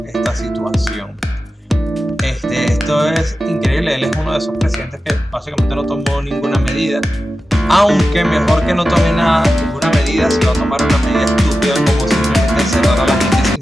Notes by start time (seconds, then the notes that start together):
0.14 A3 E4 F4 D5
0.26 finger snap, kick
0.38 A3 E4 F4 E5
0.74 kick
0.87 finger snap
1.23 finger snap, kick
1.71 E3 A3 D4 E4 D5, kick
2.19 finger snap, kick
2.43 E3 A3 D4 E4 D5
2.56 E3 A3 D4 E4 D5
2.68 kick
2.81 finger snap
3.16 finger snap, kick
3.40 A3 E4 F4 D5
3.65 kick
4.01 A3 E4 F4 D5
4.13 finger snap, kick
4.25 A3 E4 F4 D5
4.61 kick
4.74 finger snap
5.10 finger snap, kick
5.58 A#3 D4 G4 D5, kick
6.06 finger snap, kick
6.31 A#3 D4 G4 D5
6.43 A#3 D4 G4 D5
6.55 A3 C#4 E4 C#5, kick
6.68 finger snap
7.03 finger snap, kick
7.51 D2 A3 E4 F4 D5, kick, snare, riser
7.88 D3 A3 E4 F4 D5
8.00 A4, kick, snare
8.13 A3 E4 F4 D5
8.24 D2
8.48 E5, kick, snare
8.61 E2 A3 E4 F4 D5
8.85 D2 A3 E4 F4 D5
8.97 D2 D5, kick, snare
9.09 A3 E4 F4 D5
9.21 D2
9.45 E2 A3 D4 E4 D5, kick, snare
9.58 closed hi-hat
9.82 E3 A3 D4 E4 D5, closed hi-hat
9.93 kick, snare
10.06 A3 D4 E4 G4, closed hi-hat
10.18 E2 A4
10.30 A4, closed hi-hat
10.42 kick, snare
10.55 E2 A3 D4 E4 A4, closed hi-hat
10.79 D2 A3 D4 E4 A4, closed hi-hat
10.90 E2, kick, snare
11.03 A3 D4 E4 D5, closed hi-hat
11.14 D2 A3 E4 F4 D5
11.27 closed hi-hat
11.39 kick, snare, tambourine, shaker
11.51 closed hi-hat, shaker
11.63 snare, tambourine, shaker
11.76 D3 A3 E4 F4 D5, closed hi-hat, shaker
11.87 A4, kick, snare, tambourine, shaker
12.00 A3 E4 F4 C5, closed hi-hat, shaker
12.11 D2, snare, tambourine, shaker
12.24 closed hi-hat, shaker
12.35 E5, kick, snare, shaker
12.48 D2 A3 E4 F4 F5, closed hi-hat, shaker
12.60 snare, shaker
12.72 E2 A3 E4 F4 D5, closed hi-hat, shaker
12.84 D2 D5, kick, snare, tambourine, shaker
12.97 A3 E4 F4 C5, closed hi-hat, shaker
13.08 F1 E5, snare, tambourine, shaker
13.21 snare, closed hi-hat, shaker
13.32 G1 A#3 D4 G4 D5 G5, kick, snare, tambourine, shaker
13.45 snare, closed hi-hat, shaker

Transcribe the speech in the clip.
esta situación. Este, esto es increíble, él es uno de esos presidentes que básicamente no tomó ninguna medida, aunque mejor que no tome nada, ninguna medida, si va a tomar una medida estúpida como simplemente encerrar a la gente sin